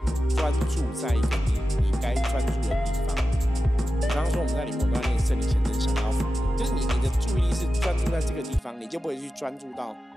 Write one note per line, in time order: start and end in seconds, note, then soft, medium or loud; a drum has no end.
0.00 0.85 C2 loud
0.00 8.59 D#3 medium
0.00 1.75 C4 medium
0.00 1.75 G4 medium
0.00 1.75 A#4 medium
0.07 low bongo soft
0.07 shaker soft
0.16 cabasa medium
0.30 shaker medium
0.38 clap loud
0.53 shaker soft
0.61 low bongo medium
0.61 cabasa medium
0.77 shaker medium
1.00 shaker soft
1.08 1.34 C2 medium
1.08 cabasa medium
1.23 low bongo medium
1.23 shaker medium
1.32 1.46 G1 loud
1.32 clap loud
1.47 kick loud
1.47 shaker soft
1.55 1.78 G1 medium
1.55 cabasa medium
1.70 shaker medium
1.79 2.71 A#1 loud
1.79 8.59 C4 medium
1.79 8.59 G#4 medium
1.79 8.59 A#4 medium
1.79 kick loud
1.93 low bongo soft
1.93 shaker soft
2.02 cabasa medium
2.16 2.41 F5 loud
2.16 shaker medium
2.24 clap loud
2.39 shaker soft
2.48 low bongo medium
2.48 cabasa medium
2.63 shaker medium
2.71 3.17 F1 medium
2.71 2.96 F5 medium
2.86 shaker soft
2.94 cabasa medium
3.09 shaker medium
3.18 3.40 A#1 medium
3.18 clap loud
3.33 kick loud
3.33 shaker soft
3.41 3.64 A#1 loud
3.41 cabasa medium
3.56 shaker medium
3.65 4.57 A#1 loud
3.65 kick loud
3.79 low bongo soft
3.79 shaker soft
3.87 cabasa medium
4.02 4.67 D#5 loud
4.02 shaker medium
4.10 clap loud
4.25 shaker soft
4.34 low bongo medium
4.34 cabasa medium
4.48 shaker medium
4.72 shaker soft
4.80 4.95 A#1 medium
4.80 cabasa medium
4.95 low bongo medium
4.95 shaker medium
5.03 5.18 A#1 medium
5.03 clap loud
5.19 kick loud
5.19 shaker soft
5.27 5.49 A#1 loud
5.27 cabasa medium
5.42 shaker medium
5.51 6.43 A#1 loud
5.51 kick loud
5.65 low bongo soft
5.65 shaker soft
5.73 cabasa medium
5.88 shaker medium
5.97 clap loud
6.12 shaker soft
6.20 low bongo medium
6.20 cabasa medium
6.35 shaker medium
6.44 6.89 F1 medium
6.58 shaker soft
6.67 cabasa medium
6.82 shaker medium
6.90 7.12 A#1 medium
6.90 clap loud
7.05 kick loud
7.05 shaker soft
7.13 7.35 A#1 loud
7.13 cabasa medium
7.28 shaker medium
7.37 8.29 A#1 loud
7.37 kick loud
7.52 low bongo soft
7.52 shaker soft
7.60 cabasa medium
7.74 shaker medium
7.83 clap loud
7.98 shaker soft
8.06 low bongo medium
8.06 cabasa medium
8.21 shaker medium
8.44 shaker soft
8.53 8.59 A#1 medium
8.53 kick medium
8.53 cabasa medium